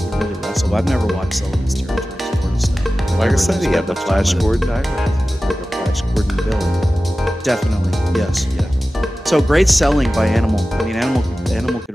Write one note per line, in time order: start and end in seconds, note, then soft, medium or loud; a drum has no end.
0.12 0.19 F1 loud
0.12 0.23 D#4 medium
0.12 0.24 G#4 medium
0.12 0.24 A#4 medium
0.12 0.23 C5 medium
0.12 0.23 G5 medium
0.12 closed hi-hat medium
0.12 tambourine soft
0.21 cross-stick loud
0.21 tambourine soft
0.35 closed hi-hat medium
0.35 tambourine soft
0.43 0.53 D#4 medium
0.43 0.53 G#4 medium
0.43 0.53 A#4 medium
0.43 0.53 C5 medium
0.43 0.53 F5 loud
0.43 open hi-hat loud
0.43 tambourine medium
0.56 kick loud
0.56 closed hi-hat medium
0.56 tambourine soft
0.65 1.17 F2 medium
0.65 tambourine soft
0.79 closed hi-hat soft
0.79 tambourine soft
0.87 1.02 D#4 medium
0.87 1.02 G#4 medium
0.87 1.02 A#4 medium
0.87 1.02 C5 medium
0.87 1.02 G5 loud
0.87 kick loud
0.87 open hi-hat loud
0.87 tambourine medium
1.01 closed hi-hat medium
1.01 tambourine soft
1.09 cross-stick loud
1.09 tambourine soft
1.23 1.50 C2 loud
1.23 kick medium
1.23 tambourine soft
1.31 finger snap medium
1.31 open hi-hat loud
1.31 tambourine medium
1.45 closed hi-hat medium
1.45 tambourine soft
1.53 1.83 C2 loud
1.53 kick loud
1.53 tambourine soft
1.67 closed hi-hat soft
1.67 tambourine soft
1.75 open hi-hat loud
1.75 tambourine medium
1.89 1.96 G1 loud
1.89 1.95 A#3 medium
1.89 1.95 D#4 medium
1.89 1.95 F4 medium
1.89 1.95 G4 medium
1.89 1.95 D5 medium
1.89 closed hi-hat medium
1.89 tambourine soft
1.97 cross-stick loud
1.97 tambourine soft
2.11 closed hi-hat soft
2.11 tambourine soft
2.19 2.29 A#3 loud
2.19 2.29 D#4 medium
2.19 2.29 F4 medium
2.19 2.29 G4 medium
2.19 2.29 D5 loud
2.19 finger snap medium
2.19 open hi-hat loud
2.19 tambourine medium
2.33 kick loud
2.33 closed hi-hat medium
2.33 tambourine soft
2.42 2.65 A#1 medium
2.42 tambourine soft
2.55 tambourine soft
2.63 3.05 G1 medium
2.63 kick loud
2.63 open hi-hat loud
2.63 tambourine medium
2.77 finger snap medium
2.77 closed hi-hat medium
2.77 tambourine soft
2.86 cross-stick loud
2.86 tambourine soft
2.99 3.62 D#4 medium
2.99 3.62 G#4 medium
2.99 3.62 A#4 medium
2.99 3.62 C5 medium
2.99 3.62 G5 medium
2.99 finger snap medium
2.99 kick medium
2.99 tambourine soft
3.08 3.26 F2 medium
3.08 open hi-hat loud
3.08 tambourine medium
3.21 closed hi-hat medium
3.21 tambourine soft
3.30 3.59 F2 loud
3.30 kick loud
3.30 tambourine soft
3.43 closed hi-hat soft
3.43 tambourine soft
3.52 open hi-hat loud
3.52 tambourine medium
3.65 3.72 F1 loud
3.65 3.76 D#4 medium
3.65 3.76 G#4 medium
3.65 3.76 A#4 medium
3.65 3.76 C5 medium
3.65 3.76 G5 medium
3.65 closed hi-hat medium
3.65 tambourine soft
3.74 cross-stick loud
3.74 tambourine soft
3.87 closed hi-hat medium
3.87 tambourine soft
3.96 4.06 D#4 medium
3.96 4.06 G#4 medium
3.96 4.06 A#4 medium
3.96 4.06 C5 medium
3.96 4.06 F5 loud
3.96 open hi-hat loud
3.96 tambourine medium
4.09 kick loud
4.09 closed hi-hat medium
4.09 tambourine soft
4.18 4.40 F2 medium
4.18 tambourine soft
4.32 closed hi-hat soft
4.32 tambourine soft
4.40 4.92 F1 loud
4.40 kick loud
4.40 open hi-hat loud
4.40 tambourine medium
4.53 closed hi-hat medium
4.53 tambourine soft
4.62 cross-stick loud
4.62 tambourine soft
4.76 kick medium
4.76 tambourine soft
4.84 4.96 D#4 medium
4.84 4.96 G#4 medium
4.84 4.96 A#4 medium
4.84 4.96 C5 medium
4.84 4.96 G5 medium
4.84 finger snap medium
4.84 open hi-hat loud
4.84 tambourine medium
4.98 5.04 C2 medium
4.98 5.04 D#4 medium
4.98 5.04 G#4 medium
4.98 5.04 A#4 medium
4.98 5.04 C5 medium
4.98 5.04 G#5 loud
4.98 closed hi-hat medium
4.98 tambourine soft
5.06 5.36 C2 loud
5.06 kick loud
5.06 tambourine soft
5.20 closed hi-hat soft
5.20 tambourine soft
5.28 open hi-hat loud
5.28 tambourine medium
5.42 5.49 G1 loud
5.42 5.48 A#3 medium
5.42 5.48 D#4 medium
5.42 5.48 F4 medium
5.42 5.48 G4 medium
5.42 5.48 D5 medium
5.42 closed hi-hat medium
5.42 tambourine soft
5.50 cross-stick loud
5.50 tambourine soft
5.64 closed hi-hat medium
5.64 tambourine soft
5.72 5.82 A#3 loud
5.72 5.82 D#4 medium
5.72 5.82 F4 medium
5.72 5.82 G4 medium
5.72 5.82 D5 loud
5.72 finger snap medium
5.72 open hi-hat loud
5.72 tambourine medium
5.86 kick loud
5.86 closed hi-hat medium
5.86 tambourine soft
5.94 6.18 A#1 medium
5.94 tambourine soft
6.08 tambourine soft
6.16 6.58 G1 medium
6.16 kick loud
6.16 open hi-hat loud
6.16 tambourine medium
6.30 finger snap medium
6.30 closed hi-hat medium
6.30 tambourine soft
6.38 cross-stick loud
6.38 tambourine soft
6.52 7.15 D#4 medium
6.52 7.15 G#4 medium
6.52 7.15 A#4 medium
6.52 7.15 C5 medium
6.52 7.15 G5 medium
6.52 finger snap medium
6.52 kick medium
6.52 tambourine soft
6.61 6.79 F2 medium
6.61 open hi-hat loud
6.61 tambourine medium
6.74 closed hi-hat medium
6.74 tambourine soft
6.83 7.12 F2 loud
6.83 kick loud
6.83 tambourine soft
6.96 closed hi-hat soft
6.96 tambourine soft
7.05 open hi-hat loud
7.05 tambourine medium
7.18 7.25 F1 loud
7.18 7.29 D#4 medium
7.18 7.29 G#4 medium
7.18 7.29 A#4 medium
7.18 7.29 C5 medium
7.18 7.29 G5 medium
7.18 closed hi-hat medium
7.18 tambourine soft
7.27 cross-stick loud
7.27 tambourine soft
7.40 closed hi-hat medium
7.40 tambourine soft
7.49 7.59 D#4 medium
7.49 7.59 G#4 medium
7.49 7.59 A#4 medium
7.49 7.59 C5 medium
7.49 7.59 F5 loud
7.49 open hi-hat loud
7.49 tambourine medium
7.62 kick loud
7.62 closed hi-hat medium
7.62 tambourine soft
7.71 8.22 F2 medium
7.71 tambourine soft
7.84 closed hi-hat soft
7.84 tambourine soft
7.93 8.08 D#4 medium
7.93 8.08 G#4 medium
7.93 8.08 A#4 medium
7.93 8.08 C5 medium
7.93 8.08 G5 loud
7.93 kick loud
7.93 open hi-hat loud
7.93 tambourine medium
8.06 closed hi-hat medium
8.06 tambourine soft
8.15 cross-stick loud
8.15 tambourine soft
8.28 8.56 C2 loud
8.28 kick medium
8.28 tambourine soft
8.37 finger snap medium
8.37 open hi-hat loud
8.37 tambourine medium
8.51 closed hi-hat medium
8.51 tambourine soft
8.59 8.89 C2 loud
8.59 kick loud
8.59 tambourine soft
8.73 closed hi-hat soft
8.73 tambourine soft
8.81 open hi-hat loud
8.81 tambourine medium
8.95 9.02 G1 loud
8.95 9.01 A#3 medium
8.95 9.01 D#4 medium
8.95 9.01 F4 medium
8.95 9.01 G4 medium
8.95 9.01 D5 medium
8.95 closed hi-hat medium
8.95 tambourine soft
9.03 cross-stick loud
9.03 tambourine soft
9.17 closed hi-hat medium
9.17 tambourine soft
9.25 9.35 A#3 loud
9.25 9.35 D#4 medium
9.25 9.35 F4 medium
9.25 9.35 G4 medium
9.25 9.35 D5 loud
9.25 open hi-hat loud
9.25 tambourine medium
9.39 kick loud
9.39 closed hi-hat medium
9.39 tambourine soft
9.48 9.71 A#1 medium
9.48 tambourine soft
9.61 tambourine soft
9.69 10.11 G1 medium
9.69 kick loud
9.69 open hi-hat loud
9.69 tambourine medium
9.83 finger snap medium
9.83 closed hi-hat medium
9.83 tambourine soft
9.92 cross-stick loud
9.92 tambourine soft
10.05 10.68 D#4 medium
10.05 10.68 G#4 medium
10.05 10.68 A#4 medium
10.05 10.68 C5 medium
10.05 10.68 G5 medium
10.05 finger snap medium
10.05 kick medium
10.05 tambourine soft
10.14 10.32 F2 medium
10.14 open hi-hat loud
10.14 tambourine medium
10.27 closed hi-hat medium
10.27 tambourine soft
10.36 10.65 F2 loud
10.36 kick loud
10.36 tambourine soft
10.49 closed hi-hat soft
10.49 tambourine soft
10.58 open hi-hat loud
10.58 tambourine medium
10.71 10.78 F1 loud
10.71 10.82 D#4 medium
10.71 10.82 G#4 medium
10.71 10.82 A#4 medium
10.71 10.82 C5 medium
10.71 10.82 G5 medium
10.71 closed hi-hat medium
10.71 tambourine soft
10.80 cross-stick loud
10.80 tambourine soft
10.93 closed hi-hat medium
10.93 tambourine soft
11.02 11.12 D#4 medium
11.02 11.12 G#4 medium
11.02 11.12 A#4 medium
11.02 11.12 C5 medium
11.02 11.12 F5 loud
11.02 finger snap medium
11.02 open hi-hat loud
11.02 tambourine medium
11.15 kick loud
11.15 closed hi-hat medium
11.15 tambourine soft
11.24 11.68 F2 medium
11.24 tambourine soft
11.37 closed hi-hat soft
11.37 tambourine soft
11.46 kick loud
11.46 open hi-hat loud
11.46 tambourine medium
11.60 closed hi-hat medium
11.60 tambourine soft
11.68 cross-stick loud
11.68 tambourine soft
11.82 tambourine soft